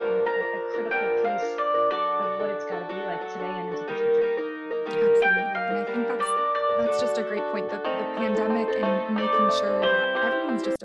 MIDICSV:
0, 0, Header, 1, 4, 480
1, 0, Start_track
1, 0, Key_signature, -2, "minor"
1, 0, Tempo, 660793
1, 1385, Time_signature, 6, 3, 24, 8
1, 7814, End_track
2, 0, Start_track
2, 0, Title_t, "Mandolin"
2, 0, Program_c, 0, 25
2, 191, Note_on_c, 0, 82, 66
2, 654, Note_off_c, 0, 82, 0
2, 661, Note_on_c, 0, 79, 66
2, 896, Note_off_c, 0, 79, 0
2, 903, Note_on_c, 0, 77, 69
2, 1137, Note_off_c, 0, 77, 0
2, 1148, Note_on_c, 0, 74, 69
2, 1376, Note_off_c, 0, 74, 0
2, 1385, Note_on_c, 0, 74, 69
2, 2316, Note_off_c, 0, 74, 0
2, 3792, Note_on_c, 0, 79, 91
2, 4021, Note_off_c, 0, 79, 0
2, 4029, Note_on_c, 0, 77, 70
2, 4493, Note_off_c, 0, 77, 0
2, 4504, Note_on_c, 0, 74, 71
2, 4737, Note_off_c, 0, 74, 0
2, 4756, Note_on_c, 0, 74, 71
2, 6160, Note_off_c, 0, 74, 0
2, 6667, Note_on_c, 0, 74, 84
2, 7129, Note_off_c, 0, 74, 0
2, 7141, Note_on_c, 0, 72, 80
2, 7374, Note_off_c, 0, 72, 0
2, 7382, Note_on_c, 0, 72, 67
2, 7814, Note_off_c, 0, 72, 0
2, 7814, End_track
3, 0, Start_track
3, 0, Title_t, "Twelve-string acoustic guitar"
3, 0, Program_c, 1, 25
3, 0, Note_on_c, 1, 43, 66
3, 0, Note_on_c, 1, 50, 67
3, 0, Note_on_c, 1, 53, 72
3, 0, Note_on_c, 1, 58, 78
3, 0, Note_on_c, 1, 62, 76
3, 0, Note_on_c, 1, 70, 75
3, 174, Note_off_c, 1, 53, 0
3, 176, Note_off_c, 1, 58, 0
3, 179, Note_off_c, 1, 62, 0
3, 183, Note_on_c, 1, 53, 53
3, 184, Note_off_c, 1, 43, 0
3, 184, Note_off_c, 1, 70, 0
3, 185, Note_on_c, 1, 58, 50
3, 187, Note_off_c, 1, 50, 0
3, 187, Note_on_c, 1, 62, 49
3, 193, Note_on_c, 1, 70, 49
3, 290, Note_off_c, 1, 70, 0
3, 293, Note_off_c, 1, 62, 0
3, 296, Note_off_c, 1, 58, 0
3, 298, Note_on_c, 1, 70, 48
3, 299, Note_off_c, 1, 53, 0
3, 302, Note_on_c, 1, 62, 41
3, 305, Note_on_c, 1, 58, 38
3, 308, Note_on_c, 1, 53, 38
3, 525, Note_off_c, 1, 70, 0
3, 532, Note_off_c, 1, 62, 0
3, 533, Note_on_c, 1, 70, 41
3, 535, Note_off_c, 1, 58, 0
3, 541, Note_off_c, 1, 53, 0
3, 541, Note_on_c, 1, 62, 40
3, 543, Note_on_c, 1, 58, 39
3, 549, Note_on_c, 1, 53, 37
3, 659, Note_off_c, 1, 70, 0
3, 659, Note_on_c, 1, 43, 67
3, 660, Note_off_c, 1, 62, 0
3, 661, Note_off_c, 1, 53, 0
3, 661, Note_off_c, 1, 58, 0
3, 666, Note_on_c, 1, 50, 63
3, 668, Note_on_c, 1, 62, 67
3, 669, Note_on_c, 1, 53, 60
3, 669, Note_on_c, 1, 58, 69
3, 672, Note_on_c, 1, 70, 68
3, 899, Note_off_c, 1, 53, 0
3, 902, Note_off_c, 1, 43, 0
3, 902, Note_off_c, 1, 58, 0
3, 903, Note_off_c, 1, 62, 0
3, 905, Note_off_c, 1, 50, 0
3, 908, Note_off_c, 1, 70, 0
3, 908, Note_on_c, 1, 53, 47
3, 911, Note_on_c, 1, 58, 45
3, 912, Note_on_c, 1, 62, 52
3, 924, Note_on_c, 1, 70, 53
3, 1024, Note_off_c, 1, 62, 0
3, 1025, Note_off_c, 1, 70, 0
3, 1026, Note_off_c, 1, 53, 0
3, 1027, Note_off_c, 1, 58, 0
3, 1033, Note_on_c, 1, 62, 42
3, 1033, Note_on_c, 1, 70, 41
3, 1038, Note_on_c, 1, 58, 36
3, 1044, Note_on_c, 1, 53, 36
3, 1256, Note_off_c, 1, 70, 0
3, 1260, Note_off_c, 1, 62, 0
3, 1263, Note_off_c, 1, 58, 0
3, 1265, Note_on_c, 1, 70, 43
3, 1268, Note_on_c, 1, 62, 43
3, 1272, Note_on_c, 1, 58, 39
3, 1274, Note_off_c, 1, 53, 0
3, 1282, Note_on_c, 1, 53, 38
3, 1378, Note_off_c, 1, 62, 0
3, 1380, Note_off_c, 1, 53, 0
3, 1383, Note_on_c, 1, 54, 64
3, 1384, Note_off_c, 1, 58, 0
3, 1385, Note_off_c, 1, 70, 0
3, 1387, Note_on_c, 1, 62, 64
3, 1390, Note_on_c, 1, 66, 59
3, 1394, Note_on_c, 1, 69, 69
3, 1605, Note_off_c, 1, 54, 0
3, 1611, Note_off_c, 1, 62, 0
3, 1614, Note_on_c, 1, 54, 50
3, 1615, Note_off_c, 1, 66, 0
3, 1620, Note_off_c, 1, 69, 0
3, 1620, Note_on_c, 1, 62, 53
3, 1624, Note_on_c, 1, 66, 53
3, 1628, Note_on_c, 1, 69, 57
3, 1730, Note_off_c, 1, 69, 0
3, 1735, Note_off_c, 1, 66, 0
3, 1739, Note_off_c, 1, 54, 0
3, 1739, Note_on_c, 1, 69, 46
3, 1742, Note_off_c, 1, 62, 0
3, 1744, Note_on_c, 1, 66, 45
3, 1750, Note_on_c, 1, 62, 43
3, 1966, Note_off_c, 1, 69, 0
3, 1970, Note_off_c, 1, 66, 0
3, 1974, Note_on_c, 1, 69, 56
3, 1975, Note_off_c, 1, 62, 0
3, 1979, Note_on_c, 1, 66, 46
3, 1983, Note_on_c, 1, 62, 46
3, 2092, Note_off_c, 1, 62, 0
3, 2094, Note_off_c, 1, 66, 0
3, 2099, Note_on_c, 1, 54, 70
3, 2100, Note_off_c, 1, 69, 0
3, 2100, Note_on_c, 1, 62, 75
3, 2102, Note_on_c, 1, 66, 76
3, 2110, Note_on_c, 1, 69, 87
3, 2322, Note_off_c, 1, 54, 0
3, 2327, Note_off_c, 1, 62, 0
3, 2329, Note_off_c, 1, 66, 0
3, 2331, Note_on_c, 1, 54, 54
3, 2333, Note_off_c, 1, 69, 0
3, 2336, Note_on_c, 1, 62, 50
3, 2338, Note_on_c, 1, 66, 59
3, 2342, Note_on_c, 1, 69, 59
3, 2457, Note_off_c, 1, 69, 0
3, 2458, Note_off_c, 1, 54, 0
3, 2460, Note_off_c, 1, 62, 0
3, 2462, Note_off_c, 1, 66, 0
3, 2466, Note_on_c, 1, 69, 51
3, 2471, Note_on_c, 1, 66, 47
3, 2475, Note_on_c, 1, 62, 41
3, 2690, Note_off_c, 1, 69, 0
3, 2698, Note_on_c, 1, 69, 51
3, 2700, Note_off_c, 1, 66, 0
3, 2705, Note_off_c, 1, 62, 0
3, 2709, Note_on_c, 1, 66, 46
3, 2714, Note_on_c, 1, 62, 43
3, 2815, Note_on_c, 1, 51, 68
3, 2815, Note_on_c, 1, 55, 82
3, 2819, Note_off_c, 1, 62, 0
3, 2820, Note_off_c, 1, 66, 0
3, 2822, Note_off_c, 1, 69, 0
3, 2822, Note_on_c, 1, 58, 69
3, 2823, Note_on_c, 1, 63, 79
3, 2828, Note_on_c, 1, 70, 75
3, 3048, Note_off_c, 1, 55, 0
3, 3050, Note_off_c, 1, 58, 0
3, 3055, Note_off_c, 1, 63, 0
3, 3057, Note_on_c, 1, 55, 61
3, 3059, Note_on_c, 1, 58, 60
3, 3060, Note_off_c, 1, 51, 0
3, 3064, Note_on_c, 1, 63, 63
3, 3065, Note_off_c, 1, 70, 0
3, 3073, Note_on_c, 1, 70, 66
3, 3167, Note_off_c, 1, 70, 0
3, 3173, Note_off_c, 1, 63, 0
3, 3176, Note_on_c, 1, 70, 56
3, 3178, Note_off_c, 1, 58, 0
3, 3181, Note_off_c, 1, 55, 0
3, 3182, Note_on_c, 1, 63, 56
3, 3187, Note_on_c, 1, 58, 43
3, 3409, Note_off_c, 1, 70, 0
3, 3415, Note_off_c, 1, 63, 0
3, 3418, Note_on_c, 1, 70, 54
3, 3424, Note_on_c, 1, 63, 49
3, 3426, Note_off_c, 1, 58, 0
3, 3433, Note_on_c, 1, 58, 44
3, 3524, Note_off_c, 1, 63, 0
3, 3526, Note_off_c, 1, 58, 0
3, 3527, Note_on_c, 1, 51, 76
3, 3529, Note_off_c, 1, 70, 0
3, 3532, Note_on_c, 1, 55, 71
3, 3533, Note_on_c, 1, 63, 84
3, 3534, Note_on_c, 1, 58, 79
3, 3537, Note_on_c, 1, 70, 86
3, 3764, Note_off_c, 1, 55, 0
3, 3770, Note_off_c, 1, 58, 0
3, 3773, Note_on_c, 1, 55, 47
3, 3776, Note_off_c, 1, 51, 0
3, 3776, Note_off_c, 1, 70, 0
3, 3779, Note_off_c, 1, 63, 0
3, 3779, Note_on_c, 1, 58, 53
3, 3785, Note_on_c, 1, 70, 58
3, 3788, Note_on_c, 1, 63, 52
3, 3889, Note_off_c, 1, 70, 0
3, 3897, Note_off_c, 1, 63, 0
3, 3897, Note_on_c, 1, 70, 47
3, 3899, Note_off_c, 1, 55, 0
3, 3902, Note_off_c, 1, 58, 0
3, 3906, Note_on_c, 1, 63, 47
3, 3912, Note_on_c, 1, 58, 35
3, 4132, Note_off_c, 1, 70, 0
3, 4136, Note_off_c, 1, 63, 0
3, 4141, Note_on_c, 1, 70, 47
3, 4144, Note_off_c, 1, 58, 0
3, 4144, Note_on_c, 1, 63, 46
3, 4153, Note_on_c, 1, 58, 38
3, 4255, Note_off_c, 1, 58, 0
3, 4259, Note_off_c, 1, 70, 0
3, 4260, Note_off_c, 1, 63, 0
3, 4261, Note_on_c, 1, 55, 59
3, 4262, Note_on_c, 1, 50, 63
3, 4263, Note_on_c, 1, 58, 70
3, 4263, Note_on_c, 1, 62, 63
3, 4268, Note_on_c, 1, 70, 66
3, 4485, Note_off_c, 1, 55, 0
3, 4490, Note_off_c, 1, 58, 0
3, 4494, Note_off_c, 1, 62, 0
3, 4494, Note_on_c, 1, 55, 58
3, 4499, Note_on_c, 1, 58, 57
3, 4501, Note_off_c, 1, 70, 0
3, 4502, Note_on_c, 1, 62, 52
3, 4503, Note_off_c, 1, 50, 0
3, 4510, Note_on_c, 1, 70, 58
3, 4615, Note_off_c, 1, 70, 0
3, 4619, Note_off_c, 1, 55, 0
3, 4622, Note_off_c, 1, 58, 0
3, 4623, Note_off_c, 1, 62, 0
3, 4624, Note_on_c, 1, 70, 48
3, 4632, Note_on_c, 1, 62, 40
3, 4636, Note_on_c, 1, 58, 41
3, 4850, Note_off_c, 1, 70, 0
3, 4859, Note_on_c, 1, 70, 47
3, 4860, Note_off_c, 1, 62, 0
3, 4863, Note_off_c, 1, 58, 0
3, 4869, Note_on_c, 1, 62, 41
3, 4872, Note_on_c, 1, 58, 39
3, 4973, Note_off_c, 1, 62, 0
3, 4979, Note_off_c, 1, 58, 0
3, 4979, Note_on_c, 1, 57, 74
3, 4981, Note_on_c, 1, 50, 64
3, 4982, Note_off_c, 1, 70, 0
3, 4982, Note_on_c, 1, 62, 69
3, 4985, Note_on_c, 1, 66, 69
3, 4990, Note_on_c, 1, 69, 69
3, 5204, Note_off_c, 1, 57, 0
3, 5212, Note_on_c, 1, 57, 50
3, 5213, Note_off_c, 1, 62, 0
3, 5215, Note_off_c, 1, 66, 0
3, 5222, Note_on_c, 1, 62, 54
3, 5223, Note_off_c, 1, 50, 0
3, 5223, Note_off_c, 1, 69, 0
3, 5224, Note_on_c, 1, 66, 51
3, 5231, Note_on_c, 1, 69, 49
3, 5338, Note_off_c, 1, 57, 0
3, 5342, Note_off_c, 1, 69, 0
3, 5343, Note_off_c, 1, 62, 0
3, 5344, Note_off_c, 1, 66, 0
3, 5350, Note_on_c, 1, 69, 48
3, 5356, Note_on_c, 1, 66, 42
3, 5363, Note_on_c, 1, 62, 40
3, 5573, Note_off_c, 1, 69, 0
3, 5582, Note_on_c, 1, 69, 47
3, 5583, Note_off_c, 1, 66, 0
3, 5592, Note_on_c, 1, 66, 47
3, 5593, Note_off_c, 1, 62, 0
3, 5602, Note_on_c, 1, 62, 40
3, 5699, Note_off_c, 1, 62, 0
3, 5699, Note_off_c, 1, 66, 0
3, 5699, Note_off_c, 1, 69, 0
3, 5702, Note_on_c, 1, 60, 69
3, 5702, Note_on_c, 1, 63, 83
3, 5704, Note_on_c, 1, 57, 72
3, 5708, Note_on_c, 1, 69, 84
3, 5937, Note_off_c, 1, 57, 0
3, 5943, Note_off_c, 1, 60, 0
3, 5943, Note_off_c, 1, 63, 0
3, 5946, Note_off_c, 1, 69, 0
3, 5946, Note_on_c, 1, 57, 61
3, 5953, Note_on_c, 1, 60, 53
3, 5954, Note_on_c, 1, 63, 59
3, 5960, Note_on_c, 1, 69, 64
3, 6055, Note_off_c, 1, 69, 0
3, 6064, Note_off_c, 1, 63, 0
3, 6064, Note_on_c, 1, 69, 54
3, 6065, Note_off_c, 1, 57, 0
3, 6068, Note_off_c, 1, 60, 0
3, 6072, Note_on_c, 1, 63, 53
3, 6078, Note_on_c, 1, 60, 40
3, 6296, Note_off_c, 1, 69, 0
3, 6303, Note_off_c, 1, 63, 0
3, 6304, Note_on_c, 1, 69, 61
3, 6307, Note_off_c, 1, 60, 0
3, 6311, Note_on_c, 1, 63, 45
3, 6316, Note_on_c, 1, 60, 48
3, 6420, Note_off_c, 1, 60, 0
3, 6420, Note_off_c, 1, 63, 0
3, 6421, Note_on_c, 1, 57, 74
3, 6423, Note_off_c, 1, 69, 0
3, 6428, Note_on_c, 1, 63, 76
3, 6429, Note_on_c, 1, 60, 82
3, 6432, Note_on_c, 1, 69, 84
3, 6661, Note_off_c, 1, 57, 0
3, 6665, Note_off_c, 1, 60, 0
3, 6665, Note_off_c, 1, 63, 0
3, 6667, Note_off_c, 1, 69, 0
3, 6671, Note_on_c, 1, 57, 57
3, 6674, Note_on_c, 1, 60, 54
3, 6679, Note_on_c, 1, 63, 58
3, 6686, Note_on_c, 1, 69, 54
3, 6767, Note_off_c, 1, 69, 0
3, 6776, Note_off_c, 1, 63, 0
3, 6776, Note_on_c, 1, 69, 49
3, 6780, Note_off_c, 1, 60, 0
3, 6785, Note_on_c, 1, 63, 38
3, 6786, Note_off_c, 1, 57, 0
3, 6789, Note_on_c, 1, 60, 36
3, 7007, Note_off_c, 1, 69, 0
3, 7016, Note_on_c, 1, 69, 50
3, 7021, Note_off_c, 1, 63, 0
3, 7023, Note_off_c, 1, 60, 0
3, 7030, Note_on_c, 1, 63, 47
3, 7032, Note_on_c, 1, 60, 40
3, 7137, Note_off_c, 1, 60, 0
3, 7137, Note_on_c, 1, 48, 67
3, 7139, Note_off_c, 1, 69, 0
3, 7140, Note_off_c, 1, 63, 0
3, 7140, Note_on_c, 1, 55, 74
3, 7143, Note_on_c, 1, 64, 69
3, 7146, Note_on_c, 1, 60, 65
3, 7151, Note_on_c, 1, 67, 77
3, 7368, Note_off_c, 1, 55, 0
3, 7373, Note_off_c, 1, 60, 0
3, 7376, Note_off_c, 1, 64, 0
3, 7377, Note_on_c, 1, 55, 50
3, 7379, Note_off_c, 1, 48, 0
3, 7381, Note_on_c, 1, 60, 55
3, 7383, Note_off_c, 1, 67, 0
3, 7384, Note_on_c, 1, 64, 56
3, 7392, Note_on_c, 1, 67, 64
3, 7484, Note_off_c, 1, 67, 0
3, 7486, Note_off_c, 1, 64, 0
3, 7492, Note_on_c, 1, 67, 50
3, 7494, Note_off_c, 1, 60, 0
3, 7495, Note_on_c, 1, 64, 48
3, 7499, Note_off_c, 1, 55, 0
3, 7503, Note_on_c, 1, 60, 39
3, 7714, Note_off_c, 1, 67, 0
3, 7719, Note_off_c, 1, 64, 0
3, 7722, Note_on_c, 1, 67, 53
3, 7727, Note_off_c, 1, 60, 0
3, 7728, Note_on_c, 1, 64, 44
3, 7736, Note_on_c, 1, 60, 46
3, 7814, Note_off_c, 1, 60, 0
3, 7814, Note_off_c, 1, 64, 0
3, 7814, Note_off_c, 1, 67, 0
3, 7814, End_track
4, 0, Start_track
4, 0, Title_t, "Five-string banjo"
4, 0, Program_c, 2, 105
4, 5699, Note_on_c, 2, 51, 72
4, 5934, Note_on_c, 2, 57, 47
4, 6175, Note_on_c, 2, 60, 50
4, 6404, Note_off_c, 2, 57, 0
4, 6412, Note_on_c, 2, 57, 56
4, 6654, Note_on_c, 2, 63, 62
4, 6881, Note_off_c, 2, 57, 0
4, 6890, Note_on_c, 2, 57, 50
4, 7131, Note_off_c, 2, 51, 0
4, 7133, Note_on_c, 2, 52, 72
4, 7184, Note_off_c, 2, 57, 0
4, 7186, Note_off_c, 2, 63, 0
4, 7192, Note_off_c, 2, 60, 0
4, 7373, Note_on_c, 2, 55, 52
4, 7618, Note_on_c, 2, 60, 50
4, 7814, Note_off_c, 2, 52, 0
4, 7814, Note_off_c, 2, 55, 0
4, 7814, Note_off_c, 2, 60, 0
4, 7814, End_track
0, 0, End_of_file